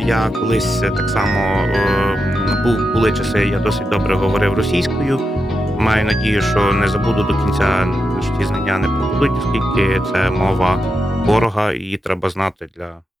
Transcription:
0.01 B1 B2 F#3 A#3 C#4 D#4 F#4
0.06 A#4
0.32 B2 F#3 A#3 D#4 F#4 D#5 D#6
0.51 B1 F#3 A#3 D#4
0.63 A#1 F#3 A#3 D#4
0.83 D#4 B4
0.93 G#1 B2 F#3 A#3 D#4 F#6
1.12 F#3 A#3 D#4 E4 C#5
1.20 F#1 B6
1.26 A#6
1.54 A#1 B2 F#3 A#3 D#4 F#4 D#5
1.74 F#3 A#3 D#4 G#6
1.85 B1 B2 F#3 A#3 D#4 F#6
2.15 F#1 B2 F#3 A#3 D#4
2.34 F#3 A#3 D#4 D#6
2.43 G#1 G#2 F#3 A#3 B3 D#4 F#4
2.47 A#3 B3 D#4 F#6
2.75 G#2 F#3 B3 D#4 F#4 D#5 D#6
2.94 F#1 F#3 B3 D#4
3.07 G#2 F#3 B3 D#4
3.25 D#4 B4
3.36 A#1 G#2 F#3 B3 D#4
3.55 F#3 B3 D#4 E4 C#5
3.69 B5
3.86 D#4 B4
3.97 G#1 G#2 F#3 B3 D#4
4.15 B3 D#4 F#4 D#5
4.19 F#3
4.26 G#1 G#2 F#3 B3 D#4
4.56 E1 E3 G#3 B3 D#4 F#4
4.60 F#4 G#4
4.89 E3 G#3 D#4 F#4
5.18 E3 G#3 D#4 F#4 D#5
5.36 E1 G#3 D#4 F#4
5.49 F#1 E3 G#3 D#4 F#4
5.67 D#4 B4
5.79 E1 E3 G#3 D#4 F#4
5.97 G#3 D#4 E4 F#4 C#5
6.10 B1 G#6
6.40 A#1 E3 G#3 D#4 F#4 D#5 E6
6.58 G#3 D#4 F#4 D#6
6.69 B1 E3 G#3 D#4 F#4 C#6
6.99 B1 E3 G#3 B3 D#4 F#4 A#4
7.04 B5
7.19 G#3 D#4 F#4 B5
7.28 C#2 C#3 B3 D#4 E4
7.33 E4 G#4
7.62 C#3 B3 E4 F#4 G#4 D#5
7.78 A#1 B3 E4 G#4
7.92 C#3 B3 E4 G#4
8.10 D#4 B4
8.21 G#1 C#3 B3 E4 G#4
8.40 B3 E4 G#4 C#5
8.54 E6
8.70 D#4 B4
8.81 C#2 C#3 B3 D#4 E4 G#4 C#6
9.00 B3 E4 F#4 G#4 D#5 B5
9.11 B1 C#3 B3 E4 G#4 C#6
9.43 A#1 C#3 B3 E4 G#4 C#6
9.61 B3 E4 G#4 D#6
9.71 B1 B2 F#3 A#3 C#4 D#4 F#4 A#5
9.75 A#3 D#4 A#4 F#5
10.04 B2 F#3 A#3 D#4 F#4 D#5
10.22 B1 F#3 A#3 D#4
10.34 A#1 F#3 A#3 D#4
10.52 D#4 B4
10.64 G#1 B2 F#3 A#3 D#4
10.81 F#3 A#3 D#4 E4 C#5
10.94 F#1
11.24 A#1 B2 F#3 A#3 D#4 F#4 D#5

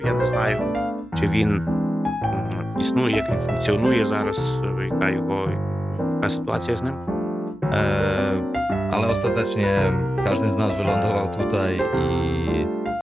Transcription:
0.03 B1 B2 B4
0.20 C5
0.33 D5
0.47 E5
0.58 A3 B3 D4 D5
0.75 F5
1.12 E2
1.66 E3 G#3 C4 D4
2.05 G#5
2.21 A1 G5
2.75 G3 A3 C4
3.13 E5
3.28 E1 D5
3.49 E5
3.68 D5
3.82 G3 A3 C4 C5
4.22 A4
4.37 C2
4.90 E3 A#3 C4 D4
5.46 G1
5.99 E3 A#3 C4 D4
6.53 F2
7.07 F3 G3 A3 D4
7.62 D2 F#3
8.00 A#4
8.15 F#3 A#3 C4 D4 D5
8.54 F5
8.69 G2 E5
9.09 D5
9.23 G3 A#3 F4 C5
9.63 B4
9.77 C2
9.81 A#4
10.18 G4
10.30 A#3 C4 C#4 E4
10.70 E5
10.84 F2 F5
10.88 A4 D5
11.39 G3 A3 D4 F4 D5
11.79 G4 A4 C5
11.93 C2 C3
12.47 G3 A3 D4 F4
12.86 F5

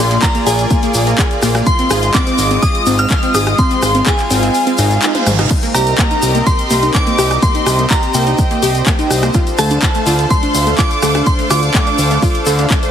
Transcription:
Already playing: A#3 F4 G#4 D5 C6
0.00 A#1
0.10 A#3, closed hi-hat, shaker
0.22 A#5, kick, clap, closed hi-hat, shaker
0.35 A#3, closed hi-hat, shaker
0.46 A#1 G#4 G#5, open hi-hat, shaker
0.58 closed hi-hat, shaker
0.70 A#3, kick, closed hi-hat, shaker
0.83 A#3, closed hi-hat, shaker
0.94 A#1, open hi-hat, shaker
1.07 A#3, closed hi-hat, shaker
1.18 G#4, kick, clap, closed hi-hat, shaker
1.31 closed hi-hat, shaker
1.42 A#1 A#3, cross-stick, open hi-hat, shaker
1.55 A#3, cross-stick, closed hi-hat, shaker
1.66 G#3 D#5 C6, kick, closed hi-hat, shaker
1.79 C4, closed hi-hat, shaker
1.90 G#1 G#4, cross-stick, open hi-hat, shaker
2.03 closed hi-hat, shaker
2.14 C4 D6, kick, clap, closed hi-hat, shaker
2.26 C4, closed hi-hat, shaker
2.38 G#1, open hi-hat, shaker
2.51 C4, closed hi-hat, shaker
2.63 G#4 D#6, kick, closed hi-hat, shaker
2.75 closed hi-hat, shaker
2.86 G#1 C4, open hi-hat, shaker
2.98 C4 F6, closed hi-hat, shaker
3.10 kick, clap, closed hi-hat, shaker
3.23 C4, closed hi-hat, shaker
3.34 G#1 G#4 D#6, cross-stick, open hi-hat, shaker
3.46 cross-stick, closed hi-hat, shaker
3.58 C4 F5 C6, kick, closed hi-hat, shaker
3.71 C4, closed hi-hat, shaker
3.82 G#1, cross-stick, open hi-hat, shaker
3.95 C4, closed hi-hat, shaker
4.06 G#4 G#5, kick, clap, closed hi-hat, shaker
4.18 clap, closed hi-hat, shaker
4.30 G#1 C4, open hi-hat, shaker
4.43 C4, closed hi-hat, shaker
4.54 open hi-hat, reverse cymbal, shaker
4.67 C4, closed hi-hat, shaker
4.78 G#1 D#4, open hi-hat, shaker
4.91 closed hi-hat, shaker
5.02 D#4, clap, closed hi-hat, shaker
5.15 C5, closed hi-hat, high tom, shaker
5.26 G#1, cross-stick, open hi-hat, mid tom, shaker
5.39 D#4, cross-stick, closed hi-hat, mid tom, shaker
5.51 C4 G4 A#4 D#5, kick, closed hi-hat, crash, shaker
5.63 A#3, closed hi-hat, shaker
5.75 C2 G4 A#5, cross-stick, open hi-hat, shaker
5.87 closed hi-hat, shaker
5.98 A#3, kick, clap, closed hi-hat, shaker
6.11 D#4, closed hi-hat, shaker
6.22 C2, open hi-hat, shaker
6.35 A#3, closed hi-hat, shaker
6.46 G4 C6, kick, closed hi-hat, shaker
6.59 closed hi-hat, shaker
6.70 C2 A#3, open hi-hat, shaker
6.83 D#4, closed hi-hat, shaker
6.94 D6, kick, clap, closed hi-hat, shaker
7.07 A#3, closed hi-hat, shaker
7.18 C2 G4, cross-stick, open hi-hat, shaker
7.31 cross-stick, closed hi-hat, shaker
7.42 A#3 C5 C6, kick, closed hi-hat, shaker
7.55 D#4, closed hi-hat, shaker
7.66 C2, cross-stick, open hi-hat, shaker
7.79 A#3, closed hi-hat, shaker
7.90 G4 A#5, kick, clap, closed hi-hat, shaker
8.03 closed hi-hat, shaker
8.14 C2 A#3 G5, open hi-hat, shaker
8.27 D#4, closed hi-hat, shaker
8.38 kick, closed hi-hat, shaker
8.51 A#3, closed hi-hat, shaker
8.62 C2 G4, open hi-hat, shaker
8.75 closed hi-hat, shaker
8.86 A#3, kick, clap, closed hi-hat, shaker
8.99 D#4, closed hi-hat, shaker
9.10 C2, cross-stick, open hi-hat, shaker
9.23 A#3, cross-stick, closed hi-hat, shaker
9.34 D4 F4 A4 F5, kick, closed hi-hat, shaker
9.47 closed hi-hat, shaker
9.58 D2 A3 A5, cross-stick, open hi-hat, shaker
9.70 D4, closed hi-hat, shaker
9.82 kick, clap, closed hi-hat, shaker
9.95 A3, closed hi-hat, shaker
10.06 D2 F4, open hi-hat, shaker
10.19 closed hi-hat, shaker
10.30 A3 C6, kick, closed hi-hat, shaker
10.43 D4, closed hi-hat, shaker
10.55 D2, open hi-hat, shaker
10.67 A3, closed hi-hat, shaker
10.78 F4 D6, kick, clap, closed hi-hat, shaker
10.91 closed hi-hat, shaker
11.02 D2 A3, cross-stick, open hi-hat, shaker
11.15 D4, cross-stick, closed hi-hat, shaker
11.26 C6, kick, closed hi-hat, shaker
11.39 A3, closed hi-hat, shaker
11.50 D2 F4 D6, cross-stick, open hi-hat, shaker
11.63 closed hi-hat, shaker
11.74 A3, kick, clap, closed hi-hat, shaker
11.87 D4, closed hi-hat, shaker
11.98 D2, open hi-hat, shaker
12.11 A3, closed hi-hat, shaker
12.22 F4, kick, open hi-hat, shaker
12.34 closed hi-hat, shaker
12.46 D2 A4, open hi-hat, shaker
12.58 D4, closed hi-hat, shaker
12.70 A3, kick, clap, closed hi-hat, shaker
12.83 C5, closed hi-hat, shaker

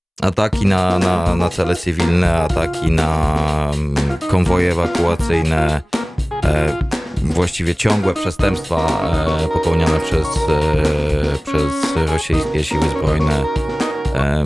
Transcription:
0.53 A#3, kick, closed hi-hat
0.65 snare
0.78 closed hi-hat
0.89 F4, snare
1.01 snare, clap, closed hi-hat
1.15 G#3
1.26 A#3, kick, closed hi-hat
1.39 G#4, snare
1.51 closed hi-hat
1.64 F4
1.75 closed hi-hat
2.00 A#3, snare, clap, closed hi-hat
2.25 kick, closed hi-hat
2.38 G#4
2.49 F4, kick, closed hi-hat
2.62 F4, closed hi-hat
2.73 F4, closed hi-hat
2.87 kick
2.98 snare, clap, closed hi-hat
3.12 snare
3.23 kick, closed hi-hat
3.36 snare
3.48 closed hi-hat
3.72 closed hi-hat
3.97 snare, clap, closed hi-hat
4.10 F4, closed hi-hat
4.21 D#4, closed hi-hat
4.46 A#3, kick, closed hi-hat
4.59 snare
4.71 closed hi-hat
4.83 F4, snare
4.95 snare, clap, closed hi-hat
5.08 G#3
5.19 A#3, kick, closed hi-hat
5.32 G#4, snare
5.45 closed hi-hat
5.57 F4
5.69 closed hi-hat
5.94 A#3, snare, clap, closed hi-hat
6.18 kick, closed hi-hat
6.31 G#4
6.42 F4, kick, closed hi-hat
6.56 F4, closed hi-hat
6.68 F4, closed hi-hat
6.81 kick
6.92 snare, clap, closed hi-hat
7.06 snare
7.16 kick, closed hi-hat
7.30 snare
7.42 closed hi-hat
7.66 closed hi-hat
7.90 snare, clap, closed hi-hat
8.03 F4, closed hi-hat
8.16 D#4, closed hi-hat
8.39 C#4 D#4 F#4 A#4, kick, closed hi-hat
8.53 snare
8.64 closed hi-hat
8.77 C#4 D#4 F#4 A#4, snare
8.89 snare, clap, closed hi-hat
9.02 C#4
9.13 D#4, kick, closed hi-hat
9.26 C#4 D#4 F#4 A#4 C#5, snare
9.39 closed hi-hat
9.51 A#4
9.63 closed hi-hat
9.87 D#4, snare, clap, closed hi-hat
10.11 kick, closed hi-hat
10.24 C#5
10.36 C#4 D#4 F#4 A#4, kick, closed hi-hat
10.49 A#4, closed hi-hat
10.61 A#4, closed hi-hat
10.74 C#4 D#4 F#4 A#4, kick
10.85 snare, clap, closed hi-hat
10.98 snare
11.09 kick, closed hi-hat
11.23 C#4 D#4 F#4 A#4, snare
11.34 closed hi-hat
11.47 C#4
11.58 closed hi-hat
11.83 snare, clap, closed hi-hat
11.97 A#4, closed hi-hat
12.07 G#4, closed hi-hat
12.33 C#4 D#4 F#4 A#4, kick, closed hi-hat
12.45 snare
12.58 closed hi-hat
12.71 C#4 D#4 F#4 A#4, snare
12.82 snare, clap, closed hi-hat
12.95 C#4
13.07 D#4, kick, closed hi-hat
13.19 C#4 D#4 F#4 A#4 C#5, snare
13.30 closed hi-hat
13.44 A#4
13.56 kick, closed hi-hat
13.68 snare
13.80 D#4, snare, clap, closed hi-hat
14.05 kick, closed hi-hat
14.19 C#5

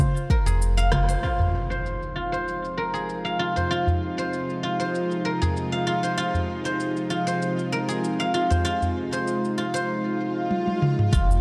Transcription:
Already playing: F4 G#4 C5
0.00 cabasa
0.17 cabasa
0.30 A#4, kick
0.46 F1 G#4, udu, cabasa
0.62 cabasa
0.77 F5, cabasa
0.92 F4, kick, cross-stick, low conga
1.09 C5, cabasa
1.23 C3 F3 G#3 D#4 F4, impact, cabasa
1.39 udu, cabasa
1.70 C5, cabasa
1.86 cabasa
2.02 cabasa
2.16 F4
2.32 C5, cabasa
2.48 cabasa
2.65 cabasa
2.78 A#4
2.94 G#4, cabasa
3.09 cabasa
3.25 F5, cabasa
3.39 F4
3.56 C5, udu, cabasa
3.71 F4, cabasa
3.87 udu, cabasa
4.18 C5, cabasa
4.33 cabasa
4.50 cabasa
4.63 F4
4.80 C5, cabasa
4.95 cabasa
5.11 cabasa
5.25 A#4
5.42 G#4, udu, cabasa
5.57 cabasa
5.72 F5, cabasa
5.87 F4
6.03 C5, cabasa
6.18 F4, cabasa
6.34 udu, cabasa
6.65 C5, cabasa
6.80 cabasa
6.97 cabasa
7.10 F4
7.27 C5, cabasa
7.42 cabasa
7.59 cabasa
7.72 A#4
7.89 G#4, cabasa
8.04 cabasa
8.20 F5, cabasa
8.34 F4
8.50 C5, udu, cabasa
8.65 F4, cabasa
8.82 udu, cabasa
9.12 C5, cabasa
9.27 cabasa
9.45 cabasa
9.58 F4
9.74 C5, cabasa
9.89 swell
10.51 high tom
10.68 high tom
10.82 mid tom
10.99 mid tom
11.13 F1 C3 F3 G#3 D#4 F4, kick, impact, cabasa
11.30 udu, cabasa

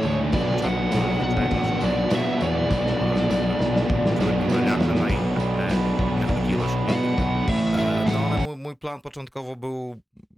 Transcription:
Already playing: A2 E3 A3 C#4 E4 A4 C#5
0.02 D2 E3 A3, tambourine
0.06 C#4 A4
0.18 E3 A3 C#4 A4
0.22 A3
0.32 B1 B2 F#3 B3 D4 D5, kick, tambourine, crash
0.37 B3 F#4
0.62 B1 B2 F#3 B3 D4 F#4 F#5, tambourine
0.77 F#3 B3
0.91 B1 B2 F#3 B3 D4, snare, tambourine, crash
0.95 B3 D4 F#4
1.07 B3 D4 F#4
1.21 B1 B2 F#3 B3 F#5, muted overdriven electric guitar stroke
1.36 F#3 B3 D4 F#4, kick
1.50 A1 D4, kick, tambourine, crash
1.67 F#3 B3
1.80 B1 B2 F#3 B3 D4 F#4, tambourine
1.84 B2 F#3 B3 D5
1.97 F#3 B3
2.09 B2 F#3 B3 D4 F#4, snare, tambourine, crash
2.14 B3 E5
2.23 B3 D4 F#4
2.29 F#3
2.39 E2 F#3 B3 D4 F#4, tambourine
2.43 D5
2.54 B3 D4 F#4
2.59 F#3
2.69 B1 B2 F#3 B3 D4 F#4, kick, snare, tambourine
2.74 B3
2.86 snare
2.98 B1 B2 F#3 B3 D4 F#4
3.04 B3
3.16 F#3 B3, snare
3.28 B1 B2 F#3 B3 D4 F#4, snare, tambourine
3.33 F#3 B3
3.43 B3 D4 F#4
3.59 B1 B2 B3, muted overdriven electric guitar stroke, snare, tambourine
3.63 F#3 B3
3.73 B3 D4 F#4, snare
3.79 F#3
3.88 A1 D4, kick, tambourine
4.05 F#3 B3, snare
4.18 B1 B2 F#3 B3 D4 F#4, snare, tambourine
4.22 B2 B3
4.34 F#3 B3
4.48 B2 F#3 B3 D4 F#4, snare, tambourine
4.52 F#4
4.64 F#3 B3 D4 F#4, snare
4.76 E2 F#3 B3, tambourine
4.81 D4 F#4, snare
4.94 F#3 B3 D4 F#4, snare
5.08 B1 B2 F#3 B3 D4 F#4 B4, kick, open hi-hat, tambourine
5.12 B3
5.37 B1 B3 D4, tambourine
5.43 F#3
5.68 B1 B2 F#3 B3 D4 F#4, snare, open hi-hat, tambourine
5.72 B3 B4
5.98 B1 F#3 B3 C#5, kick
6.28 B1 B2 F#3 B3 D4 F#4 B4, kick, open hi-hat, tambourine
6.58 B1 F#3 B3 F#4 B4 C#5, tambourine
6.62 B3 D4
6.88 B2 F#3 F#4 F#5, snare, open hi-hat, tambourine
6.92 B3
7.17 B1 F#3 B3 D4 F#4 B4 C#5, kick, tambourine
7.22 B3
7.48 A1 A2 C#4 E5, kick, crash, tambourine
7.78 E3 A3 C#4 E5, tambourine
8.06 A1 E3 C#4 E4 F#5, snare, open hi-hat, tambourine
8.37 A1 A3 C#4, kick, tambourine

